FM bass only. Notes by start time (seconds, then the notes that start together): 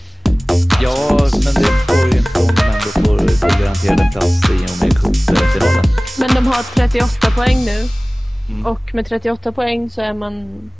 0.26 F1
0.49 F2
1.10 G#1
1.33 G#1
1.56 F1
1.65 G1
1.89 F2
2.12 F1
2.35 F2
2.96 F1
3.19 F1
3.42 F2
3.89 F1
3.98 F1
4.21 F2
4.82 G#1
5.05 G#1
5.28 F1
5.37 G1
5.61 F2
7.47 F1